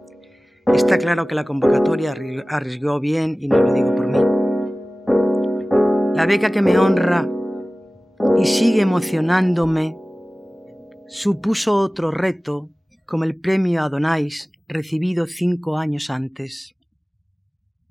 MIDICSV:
0, 0, Header, 1, 2, 480
1, 0, Start_track
1, 0, Key_signature, 5, "minor"
1, 0, Tempo, 631579
1, 512, Time_signature, 4, 2, 24, 8
1, 11014, End_track
2, 0, Start_track
2, 0, Title_t, "Upright piano"
2, 0, Program_c, 0, 0
2, 508, Note_on_c, 0, 56, 73
2, 509, Note_on_c, 0, 59, 72
2, 516, Note_on_c, 0, 61, 67
2, 518, Note_on_c, 0, 66, 70
2, 523, Note_on_c, 0, 71, 88
2, 690, Note_off_c, 0, 56, 0
2, 691, Note_off_c, 0, 59, 0
2, 694, Note_off_c, 0, 61, 0
2, 695, Note_off_c, 0, 66, 0
2, 698, Note_off_c, 0, 71, 0
2, 1233, Note_on_c, 0, 56, 66
2, 1235, Note_on_c, 0, 59, 67
2, 1240, Note_on_c, 0, 61, 58
2, 1242, Note_on_c, 0, 66, 68
2, 1245, Note_on_c, 0, 68, 75
2, 1413, Note_off_c, 0, 56, 0
2, 1414, Note_off_c, 0, 59, 0
2, 1416, Note_off_c, 0, 61, 0
2, 1417, Note_off_c, 0, 66, 0
2, 1419, Note_off_c, 0, 68, 0
2, 2666, Note_on_c, 0, 56, 82
2, 2673, Note_on_c, 0, 58, 59
2, 2674, Note_on_c, 0, 61, 78
2, 2682, Note_on_c, 0, 66, 69
2, 2682, Note_on_c, 0, 70, 84
2, 2724, Note_on_c, 0, 59, 72
2, 2731, Note_off_c, 0, 58, 0
2, 3133, Note_off_c, 0, 56, 0
2, 3139, Note_off_c, 0, 59, 0
2, 3141, Note_off_c, 0, 61, 0
2, 3145, Note_on_c, 0, 56, 66
2, 3147, Note_off_c, 0, 66, 0
2, 3151, Note_on_c, 0, 59, 59
2, 3152, Note_off_c, 0, 70, 0
2, 3153, Note_on_c, 0, 61, 54
2, 3158, Note_on_c, 0, 66, 58
2, 3163, Note_on_c, 0, 70, 71
2, 3501, Note_off_c, 0, 56, 0
2, 3504, Note_off_c, 0, 59, 0
2, 3505, Note_off_c, 0, 61, 0
2, 3508, Note_off_c, 0, 66, 0
2, 3510, Note_off_c, 0, 70, 0
2, 3857, Note_on_c, 0, 56, 66
2, 3864, Note_on_c, 0, 59, 56
2, 3865, Note_on_c, 0, 61, 56
2, 3869, Note_on_c, 0, 66, 55
2, 3875, Note_on_c, 0, 70, 66
2, 4217, Note_off_c, 0, 56, 0
2, 4220, Note_off_c, 0, 59, 0
2, 4221, Note_off_c, 0, 61, 0
2, 4223, Note_off_c, 0, 66, 0
2, 4226, Note_off_c, 0, 70, 0
2, 4339, Note_on_c, 0, 56, 73
2, 4339, Note_on_c, 0, 59, 56
2, 4347, Note_on_c, 0, 61, 63
2, 4350, Note_on_c, 0, 66, 63
2, 4357, Note_on_c, 0, 68, 72
2, 5026, Note_off_c, 0, 56, 0
2, 5026, Note_off_c, 0, 59, 0
2, 5030, Note_off_c, 0, 61, 0
2, 5031, Note_off_c, 0, 66, 0
2, 5035, Note_off_c, 0, 68, 0
2, 5058, Note_on_c, 0, 56, 60
2, 5059, Note_on_c, 0, 59, 61
2, 5065, Note_on_c, 0, 61, 56
2, 5068, Note_on_c, 0, 66, 62
2, 5076, Note_on_c, 0, 69, 63
2, 5123, Note_on_c, 0, 70, 67
2, 5132, Note_off_c, 0, 69, 0
2, 5746, Note_off_c, 0, 56, 0
2, 5746, Note_off_c, 0, 59, 0
2, 5749, Note_off_c, 0, 61, 0
2, 5750, Note_off_c, 0, 66, 0
2, 5778, Note_off_c, 0, 70, 0
2, 6230, Note_on_c, 0, 56, 71
2, 6247, Note_on_c, 0, 59, 60
2, 6266, Note_on_c, 0, 61, 62
2, 6285, Note_on_c, 0, 66, 60
2, 6298, Note_on_c, 0, 70, 73
2, 9281, Note_off_c, 0, 56, 0
2, 9289, Note_off_c, 0, 59, 0
2, 9299, Note_off_c, 0, 61, 0
2, 9308, Note_off_c, 0, 66, 0
2, 9315, Note_off_c, 0, 70, 0
2, 11014, End_track
0, 0, End_of_file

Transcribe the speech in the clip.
Está claro que la convocatoria arriesgó bien y no lo digo por mí. La beca que me honra y sigue emocionándome supuso otro reto como el premio Adonais recibido cinco años antes.